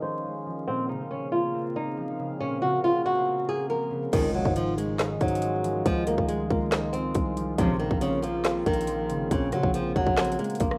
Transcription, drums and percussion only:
4.13 kick loud
4.13 closed hi-hat medium
4.13 crash loud
4.45 kick loud
4.56 closed hi-hat medium
4.78 closed hi-hat medium
4.99 snare loud
4.99 clap medium
4.99 closed hi-hat medium
5.21 kick loud
5.21 closed hi-hat soft
5.28 closed hi-hat medium
5.35 closed hi-hat medium
5.42 closed hi-hat medium
5.64 closed hi-hat medium
5.86 kick loud
5.86 closed hi-hat medium
6.07 closed hi-hat medium
6.18 kick loud
6.29 closed hi-hat medium
6.51 kick loud
6.72 snare loud
6.72 clap medium
6.72 closed hi-hat medium
6.94 closed hi-hat medium
7.15 kick loud
7.15 closed hi-hat medium
7.37 closed hi-hat medium
7.58 kick loud
7.58 closed hi-hat loud
7.91 kick loud
8.01 closed hi-hat medium
8.24 closed hi-hat medium
8.45 snare loud
8.45 clap medium
8.45 closed hi-hat medium
8.66 kick loud
8.66 closed hi-hat soft
8.74 closed hi-hat medium
8.81 closed hi-hat medium
8.87 closed hi-hat medium
9.10 closed hi-hat medium
9.31 kick loud
9.31 closed hi-hat medium
9.52 cross-stick medium
9.52 closed hi-hat medium
9.63 kick loud
9.74 closed hi-hat medium
9.96 kick loud
10.07 kick loud
10.17 snare loud
10.17 clap medium
10.17 closed hi-hat soft
10.25 closed hi-hat medium
10.32 closed hi-hat medium
10.39 closed hi-hat soft
10.44 closed hi-hat soft
10.50 closed hi-hat medium
10.55 closed hi-hat medium
10.60 kick loud
10.60 closed hi-hat medium
10.71 cross-stick loud

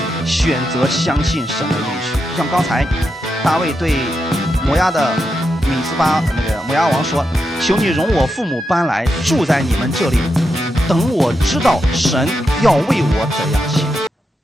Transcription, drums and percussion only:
0.07 snare soft
0.40 kick loud
0.40 open hi-hat medium
0.83 snare loud
0.83 open hi-hat medium
0.94 snare soft
1.16 kick medium
1.27 kick loud
1.27 open hi-hat medium
1.71 snare loud
1.71 open hi-hat medium
2.14 kick loud
2.14 open hi-hat medium
2.14 shaker medium
2.36 shaker medium
2.57 snare loud
2.57 open hi-hat medium
2.57 shaker medium
2.71 snare soft
2.81 kick medium
2.91 kick medium
3.02 kick loud
3.02 open hi-hat medium
3.02 shaker medium
3.26 shaker medium
3.45 snare loud
3.45 open hi-hat medium
3.45 shaker medium
3.69 shaker medium
3.88 kick loud
3.88 open hi-hat medium
3.88 shaker loud
4.12 shaker medium
4.32 snare loud
4.32 open hi-hat medium
4.32 shaker loud
4.54 kick medium
4.54 shaker medium
4.65 kick medium
4.76 kick medium
4.76 open hi-hat medium
4.76 shaker medium
4.98 shaker medium
5.18 snare loud
5.18 open hi-hat medium
5.18 shaker loud
5.42 shaker medium
5.63 kick loud
5.63 open hi-hat medium
5.63 shaker medium
5.85 shaker medium
6.05 snare loud
6.05 open hi-hat medium
6.05 shaker loud
6.27 kick medium
6.27 shaker medium
6.39 kick medium
6.48 kick loud
6.48 open hi-hat medium
6.48 shaker loud
6.69 shaker medium
6.92 snare loud
6.92 open hi-hat medium
6.92 shaker medium
7.15 shaker medium
7.35 kick loud
7.35 open hi-hat medium
7.35 shaker loud
7.56 shaker medium
7.78 snare loud
7.78 open hi-hat medium
7.78 shaker loud
7.99 shaker medium
8.10 kick medium
8.20 kick loud
8.20 crash loud
9.06 kick loud
9.06 crash loud
9.06 shaker medium
9.27 shaker medium
9.38 shaker soft
9.48 snare loud
9.48 open hi-hat medium
9.48 shaker medium
9.71 kick medium
9.71 shaker medium
9.82 shaker soft
9.91 open hi-hat medium
9.91 shaker medium
10.13 kick medium
10.13 shaker medium
10.25 shaker soft
10.34 snare loud
10.34 open hi-hat medium
10.34 shaker medium
10.56 shaker loud
10.78 kick loud
10.78 open hi-hat medium
10.78 shaker medium
11.00 shaker medium
11.11 shaker soft
11.20 snare loud
11.20 open hi-hat medium
11.20 shaker medium
11.42 kick medium
11.42 shaker medium
11.54 shaker soft
11.62 open hi-hat medium
11.62 shaker medium
11.84 kick medium
11.94 snare soft
11.94 shaker soft
12.05 snare loud
12.05 open hi-hat medium
12.05 shaker medium
12.27 shaker loud
12.47 kick loud
12.47 crash loud
12.47 shaker medium
12.70 shaker medium
12.81 shaker soft
12.89 snare loud
12.89 open hi-hat medium
12.89 shaker medium
13.12 kick medium
13.22 shaker soft
13.32 open hi-hat medium
13.32 shaker medium
13.54 kick medium
13.54 shaker medium
13.64 shaker soft
13.75 snare loud
13.75 open hi-hat medium
13.75 shaker medium
13.95 shaker medium

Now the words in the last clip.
选择相信神的应许。就像刚才大卫对摩押的。米斯巴那个摩押王说：“求你容我父母搬来住在你们这里，等我知道神要为我怎样行。”